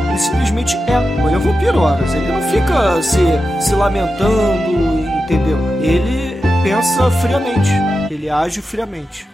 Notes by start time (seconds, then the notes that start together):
Already playing: D2 D3 F3 D4 F4 A4
0.08 A5
0.31 D2 F3 D4 F4 A4 G5
0.63 F5
0.88 G1 G2 D3 G3 B3 D4 B4 E5
1.17 B1 G5
1.44 D2 G3 B3 D4 B4
1.73 E2 G3 B3 D4 B4 F5
2.00 F1 F3 C4 G4 A4 E5
2.32 G5
2.55 C2 F3 C4 G4 A4
2.85 C4 G4 A4 A5
3.11 D2 D3 F3 C4 D4 A4 F5
3.41 G5
3.66 A1 F3 C4 D4 A4
3.97 F5
4.21 G1 G3 C4 E4 G4 E5
4.76 G1 F3 B3 F4 G4 F5
5.06 G5
5.31 C2 C3 G3 C4 E4 G4 C5
5.87 C2 G3 C4 E4 G4
6.43 F2 F3 C4 F4 A4 A5
6.74 A5
6.99 F2 F3 C4 F4 A4 F5
7.29 C4 F4 A4 G5
7.38 A5
7.47 G5
7.54 G2 D3 G3 B3 D4 G4 A5
7.61 G5
7.87 E5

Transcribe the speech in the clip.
Ele simplesmente é. Ele é um vampiro, horas. Ele não fica se, se lamentando, entendeu? Ele pensa friamente. Ele age friamente.